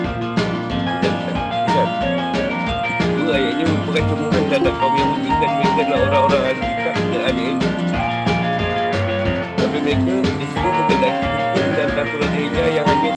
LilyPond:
<<
  \new Staff \with { instrumentName = "Clean electric guitar" } { \time 4/4 \key bes \mixolydian \tempo 4 = 182 f'4. r4 aes''4 r8 | aes''8 f''8 bes''8 f''8 des''8 aes''8 des''8 bes'8 | f''8 bes'8 aes'8 d'2 r8 | r2 r8 bes''4 r8 |
bes''8 f''8 bes''8 f''8 des''8 bes''8 des''8 bes'8 | f''8 bes'8 aes'8 f'2 r8 | <f'' aes''>8 <f'' aes''>8 <f'' aes''>8 <aes' f''>8 <aes' f''>8 <aes' f''>8 <f' des''>8 <f' des''>8 | <f' des''>8 a'2 r4. |
<des'' bes''>8 <des'' bes''>8 <des'' bes''>8 <des'' f''>8 <des'' f''>8 <des'' f''>8 <f' des''>8 <f' des''>8 | <f' des''>8 bes'2 r8 bes''8 f''8 | }
  \new Staff \with { instrumentName = "Steel-string acoustic guitar" } { \time 4/4 \key bes \mixolydian << { r4 <f aes d' f'>8 <d' f'>8 r4 <f aes d' f'>4 | r4 <f aes d' f'>8 <d' f'>8 r4 <f aes d' f'>8 <d' f'>8 | r4 <f aes d' f'>8 <d' f'>8 r4 <f aes d' f'>8 <d' f'>8 | r4 <ees g des' g'>8 <des' g'>8 r4 <ees g des' g'>8 <des' g'>8 |
r4 <ees g des' g'>8 <des' g'>8 r2 | r4 <f aes d' f'>8 <d' f'>8 r4 <f aes d' f'>8 <d' f'>8 | r4 <f aes d' f'>4 r2 | r4 <ees a c' f'>8 <c' f'>8 r2 |
r4 <ees g des' g'>8 <des' g'>8 r4 <ees g des' g'>8 <des' g'>8 | r4 <f aes d' f'>8 <d' f'>8 r4 <ees g des' g'>8 <des' g'>8 | } \\ { bes,2 f,2 | bes,2 f,2 | bes,2 f,2 | ees2 bes,2 |
ees2 g,4 aes,4 | bes,2 f,2 | bes,2 aes,4 g,4 | f,2 c4 d4 |
ees2 bes,2 | bes,2 ees2 | } >> }
  \new Staff \with { instrumentName = "Clean electric guitar" } { \clef bass \time 4/4 \key bes \mixolydian <bes, f>8 <bes, f>8 <bes, g>8 <bes, g>8 <bes, f>8 <bes, f>8 <bes, g>8 <bes, g>8 | <bes, f>8 <bes, f>8 <bes, g>8 <bes, g>8 <bes, f>8 <bes, f>8 <bes, g>8 <bes, g>8 | <bes, f>8 <bes, f>8 <bes, g>8 <bes, g>8 <bes, f>8 <bes, f>8 <bes, g>8 <bes, g>8 | <ees bes>8 <ees bes>8 <ees c'>8 <ees c'>8 <ees bes>8 <ees bes>8 <ees c'>8 <ees c'>8 |
<ees bes>8 <ees bes>8 <ees c'>8 <ees c'>8 <ees bes>8 <ees bes>8 <ees c'>8 <ees c'>8 | <bes, f>8 <bes, f>8 <bes, g>8 <bes, g>8 <bes, f>8 <bes, f>8 <bes, g>8 <bes, g>8 | <bes, f>8 <bes, f>8 <bes, g>8 <bes, g>8 <bes, f>8 <bes, f>8 <bes, g>8 <bes, g>8 | <f, c>8 <f, c>8 <f, d>8 <f, d>8 <f, c>8 <f, c>8 <f, d>8 <f, d>8 |
<ees bes>8 <ees bes>8 <ees c'>8 <ees c'>8 <ees bes>8 <ees bes>8 <ees c'>8 <ees c'>8 | <bes, f>8 <bes, f>8 <bes, g>8 <bes, g>8 <ees bes>8 <ees bes>8 <ees c'>8 <ees c'>8 | }
  \new Staff \with { instrumentName = "Upright bass" } { \clef bass \time 4/4 \key bes \mixolydian d,8 r8 bes,,8 r8 aes,,8 r8 g,,8 r8 | f,,8 r8 aes,,8 r4. c,8 r8 | d,8 r8 ees,8 r8 f,8 r8 aes,8 r8 | g,8 r8 f,8 r8 ees,8 r8 des,8 r8 |
ees,8 r8 bes,,8 r8 des,8 r8 c,8 r8 | bes,,8 r8 aes,,8 r8 bes,,8 r8 c,8 r8 | d,8 r8 ees,8 r8 f,8 r8 g,8 r8 | f,8 r8 a,8 r8 g,8 r8 f,8 r8 |
ees,8 r8 des,8 r8 ees,8 r8 aes,,8 r8 | bes,,8 r8 d,8 r8 ees,8 r8 e,8 r8 | }
  \new DrumStaff \with { instrumentName = "Drums" } \drummode { \time 4/4 <bd sn>8 sn8 <hhp sn>8 sn16 sn16 <bd sn>16 sn16 sn8 <hhp sn>8 sn16 sn16 | <bd sn>8 sn8 <hhp sn>8 sn16 sn16 <bd sn>8 sn8 <hhp sn>8 sn16 sn16 | <bd sn>8 sn8 <hhp sn>8 sn16 sn16 <bd sn>8 sn8 <hhp sn>8 sn16 sn16 | <bd sn>16 sn16 sn8 <hhp sn>8 sn16 sn16 <bd sn>16 sn16 sn8 <hhp sn>8 sn16 sn16 |
<bd sn>8 sn8 <hhp sn>8 sn16 sn16 <bd sn>8 sn8 <hhp sn>8 sn16 sn16 | <bd sn>8 sn8 <hhp sn>8 sn16 sn16 <bd sn>16 sn16 sn8 <hhp sn>8 sn16 sn16 | <bd sn>16 sn16 sn8 <hhp sn>8 sn16 sn16 <bd sn>16 sn16 sn8 <hhp sn>8 sn16 sn16 | <bd sn>16 sn16 sn8 <hhp sn>8 sn16 sn16 <bd sn>16 sn16 sn8 <hhp sn>8 sn16 sn16 |
<bd sn>8 sn8 <hhp sn>8 sn16 sn16 <bd sn>8 sn8 <hhp sn>8 sn16 sn16 | <bd sn>8 sn8 <hhp sn>8 sn16 sn16 <bd sn>16 sn16 sn8 <hhp sn>8 sn16 sn16 | }
>>